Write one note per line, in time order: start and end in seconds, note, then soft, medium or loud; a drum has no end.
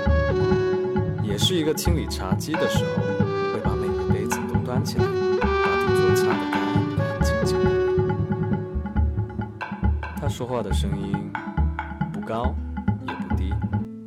0.06 0.32 C#5 medium
0.06 taiko loud
0.06 taiko low-mid medium
0.06 taiko mid medium
0.06 taiko high medium
0.06 high woodblock medium
0.18 taiko low-mid medium
0.18 taiko mid medium
0.28 0.97 F#4 loud
0.28 taiko low-mid medium
0.28 taiko mid medium
0.28 taiko high medium
0.28 high woodblock soft
0.39 taiko low-mid medium
0.39 taiko mid medium
0.39 taiko high soft
0.39 high woodblock soft
0.51 taiko low-mid medium
0.51 taiko mid medium
0.51 taiko high medium
0.51 high woodblock soft
0.73 taiko high medium
0.73 high woodblock soft
0.84 taiko high soft
0.84 high woodblock soft
0.95 taiko low-mid medium
0.95 taiko mid medium
0.95 taiko high medium
0.95 high woodblock medium
1.08 taiko low-mid medium
1.08 taiko mid medium
1.18 taiko low-mid medium
1.18 taiko mid medium
1.18 taiko high medium
1.18 high woodblock soft
1.30 taiko low-mid medium
1.30 taiko mid medium
1.30 taiko high medium
1.30 high woodblock soft
1.41 taiko low-mid loud
1.41 taiko mid medium
1.41 taiko high medium
1.41 high woodblock soft
1.63 taiko high soft
1.63 high woodblock soft
1.75 taiko high soft
1.75 high woodblock soft
1.85 taiko loud
1.85 taiko low-mid loud
1.85 taiko mid loud
1.85 taiko high medium
1.85 high woodblock medium
2.08 taiko high soft
2.08 high woodblock soft
2.19 high woodblock soft
2.31 taiko low-mid medium
2.31 taiko mid medium
2.31 taiko high medium
2.31 high woodblock soft
2.53 2.75 C#5 medium
2.53 taiko rim medium
2.53 taiko high medium
2.53 high woodblock soft
2.64 taiko high medium
2.64 high woodblock soft
2.74 2.97 B4 medium
2.74 taiko low-mid loud
2.74 taiko mid loud
2.74 taiko high medium
2.74 high woodblock medium
2.96 3.24 B4 medium
2.96 taiko low-mid loud
2.96 taiko mid medium
2.96 taiko high medium
2.96 high woodblock soft
3.08 taiko high medium
3.08 high woodblock soft
3.19 3.57 G4 loud
3.19 taiko low-mid loud
3.19 taiko mid medium
3.19 taiko high medium
3.19 high woodblock soft
3.42 taiko high soft
3.53 taiko high medium
3.53 high woodblock soft
3.58 3.60 B4 soft
3.58 3.63 C#5 soft
3.63 3.67 D4 soft
3.63 4.54 F#4 medium
3.63 taiko loud
3.63 taiko low-mid medium
3.63 taiko mid medium
3.63 taiko high medium
3.63 high woodblock medium
3.87 taiko high soft
3.87 high woodblock soft
3.99 high woodblock soft
4.09 taiko low-mid medium
4.09 taiko mid medium
4.09 taiko high medium
4.09 high woodblock soft
4.31 taiko rim medium
4.31 taiko high soft
4.31 high woodblock soft
4.42 taiko high soft
4.42 high woodblock soft
4.54 taiko low-mid medium
4.54 taiko mid loud
4.54 taiko high medium
4.54 high woodblock medium
4.75 taiko low-mid loud
4.75 taiko mid loud
4.75 taiko high medium
4.75 high woodblock soft
4.86 taiko high medium
4.86 high woodblock soft
4.97 5.07 F#4 loud
4.97 taiko low-mid loud
4.97 taiko mid loud
4.97 taiko high medium
4.97 high woodblock soft
5.05 5.13 G4 medium
5.11 5.39 F#4 loud
5.20 taiko high medium
5.20 high woodblock soft
5.32 taiko high medium
5.32 high woodblock soft
5.37 5.44 B4 medium
5.42 5.88 G4 loud
5.42 taiko rim medium
5.42 taiko medium
5.42 taiko high medium
5.42 high woodblock soft
5.64 taiko rim medium
5.64 taiko high medium
5.64 high woodblock soft
5.76 high woodblock soft
5.87 6.33 F#4 loud
5.87 taiko low-mid medium
5.87 taiko mid medium
5.87 taiko high medium
5.87 high woodblock soft
5.98 taiko low-mid medium
5.98 taiko mid medium
6.08 taiko low-mid loud
6.08 taiko mid medium
6.08 taiko high medium
6.08 high woodblock soft
6.20 taiko high medium
6.20 high woodblock soft
6.30 6.97 D4 loud
6.30 taiko rim medium
6.30 taiko high medium
6.30 high woodblock medium
6.53 taiko rim medium
6.53 taiko high medium
6.53 high woodblock soft
6.65 taiko high soft
6.65 high woodblock soft
6.75 taiko low-mid loud
6.75 taiko mid medium
6.75 taiko high medium
6.75 high woodblock soft
6.97 7.18 C#5 medium
6.97 taiko low-mid medium
6.97 taiko mid medium
6.97 taiko high medium
6.97 high woodblock soft
7.09 taiko high medium
7.09 high woodblock soft
7.19 7.44 C#5 medium
7.19 taiko loud
7.19 taiko low-mid loud
7.19 taiko mid loud
7.19 taiko high medium
7.19 high woodblock medium
7.41 8.08 F#4 medium
7.41 taiko low-mid loud
7.41 taiko mid loud
7.41 taiko high medium
7.41 high woodblock soft
7.55 high woodblock soft
7.63 taiko medium
7.63 taiko low-mid medium
7.63 taiko mid medium
7.63 taiko high medium
7.63 high woodblock medium
7.88 high woodblock soft
7.97 taiko low-mid medium
7.97 taiko mid medium
7.97 taiko high medium
7.97 high woodblock soft
8.08 taiko low-mid medium
8.08 taiko mid medium
8.08 taiko high medium
8.08 high woodblock medium
8.19 taiko low-mid medium
8.19 taiko mid medium
8.30 taiko low-mid medium
8.30 taiko mid medium
8.30 taiko high medium
8.30 high woodblock soft
8.40 taiko low-mid medium
8.40 taiko mid medium
8.40 taiko high medium
8.40 high woodblock soft
8.51 taiko low-mid loud
8.51 taiko mid medium
8.51 taiko high medium
8.51 high woodblock soft
8.74 taiko medium
8.74 taiko high medium
8.85 taiko high medium
8.85 high woodblock soft
8.95 taiko loud
8.95 taiko low-mid medium
8.95 taiko high medium
8.95 high woodblock soft
9.06 taiko low-mid medium
9.17 taiko low-mid medium
9.17 high woodblock soft
9.28 taiko high soft
9.28 high woodblock soft
9.38 taiko low-mid medium
9.38 taiko high medium
9.38 high woodblock soft
9.61 taiko rim medium
9.61 high woodblock soft
9.71 taiko high soft
9.71 high woodblock soft
9.83 taiko medium
9.83 taiko low-mid medium
9.83 taiko high medium
9.83 high woodblock soft
10.04 taiko rim medium
10.16 taiko high soft
10.16 high woodblock soft
10.26 taiko low-mid medium
10.26 taiko high medium
10.26 high woodblock soft
10.49 high woodblock soft
10.59 taiko high soft
10.59 high woodblock soft
10.70 taiko loud
10.70 taiko mid medium
10.70 taiko high medium
10.70 high woodblock soft
10.81 taiko mid medium
10.92 taiko mid medium
10.92 high woodblock soft
11.03 taiko high soft
11.03 high woodblock soft
11.13 taiko mid medium
11.13 taiko high medium
11.13 high woodblock soft
11.35 taiko rim medium
11.35 high woodblock soft
11.47 taiko high soft
11.47 high woodblock soft
11.57 taiko medium
11.57 taiko mid medium
11.57 taiko high medium
11.57 high woodblock medium
11.79 taiko rim medium
11.79 high woodblock soft
11.90 taiko high soft
11.90 high woodblock soft
12.01 taiko mid medium
12.01 taiko high medium
12.01 high woodblock soft
12.23 high woodblock soft
12.34 taiko high medium
12.34 high woodblock soft
12.44 taiko medium
12.44 taiko high medium
12.44 high woodblock medium
12.77 taiko high soft
12.77 high woodblock soft
12.88 taiko low-mid loud
12.88 taiko high medium
12.88 high woodblock soft
13.08 taiko rim medium
13.08 high woodblock soft
13.20 taiko high medium
13.20 high woodblock soft
13.30 taiko medium
13.30 taiko low-mid medium
13.30 taiko high medium
13.30 high woodblock soft
13.51 taiko low-mid medium
13.51 high woodblock soft
13.62 taiko low-mid medium
13.62 taiko high medium
13.62 high woodblock soft
13.72 taiko low-mid loud
13.72 taiko high medium
13.72 high woodblock soft